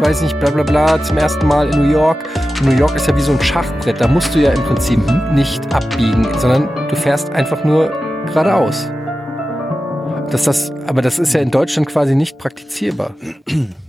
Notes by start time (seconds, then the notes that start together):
Already playing: C#5 E5
0.05 D2 D3 D4 F4 A4 D5, kick, closed hi-hat
0.46 D3, closed hi-hat
0.57 D2
0.67 D2 E5, kick, closed hi-hat
0.88 clap, closed hi-hat
0.99 D5
1.09 D2, kick
1.20 C#5, closed hi-hat
1.31 D5
1.41 D2, kick
1.51 A#1, closed hi-hat
1.72 A#3 D4 F4 E5, closed hi-hat
2.25 cross-stick
2.35 A#1 F5, kick, closed hi-hat
2.42 closed hi-hat
2.49 closed hi-hat
2.56 clap, closed hi-hat
2.63 A#2 E5, cross-stick, closed hi-hat
2.70 closed hi-hat
2.77 A#1, kick
2.87 D5, closed hi-hat
2.98 C#5, closed hi-hat
3.09 A#1, kick
3.19 open hi-hat
3.40 G1 G2 G3 G4 A#4 D5, kick, closed hi-hat
3.61 D3
3.72 D2
3.82 closed hi-hat
4.03 G1 E5, kick, closed hi-hat
4.24 A#1 D4, clap, closed hi-hat
4.34 G1 D5
4.45 G1 A#3, kick
4.55 C#5, closed hi-hat
4.66 G2 G3 D5
4.77 G1, kick
4.87 A1 D3, closed hi-hat
5.08 A2 A3 A4 C#5 E5, closed hi-hat
5.30 C#3
5.50 C#3
5.71 A2 F5, kick, closed hi-hat
5.81 closed hi-hat
5.92 C#2 C#4, clap
6.02 A2 E5
6.12 A1 A3, kick
6.23 D5, closed hi-hat
6.33 E3 C#5, closed hi-hat
6.44 A2
6.55 C#3, closed hi-hat
6.76 D3 D4 F4 D5
6.97 F3
7.39 E5
7.60 D5
7.70 D5
7.81 D4
7.92 C#5
8.01 A3 D5
8.23 F3
8.43 A#2 A#3 D4 A#4 E5
8.65 D3
9.07 F5
9.27 D4
9.38 E5
9.49 A#3
9.59 D5
9.70 F3 C#5
9.90 D3
10.05 D3 F3
10.12 D3 A3 D4 A4 D5 F5
10.17 D4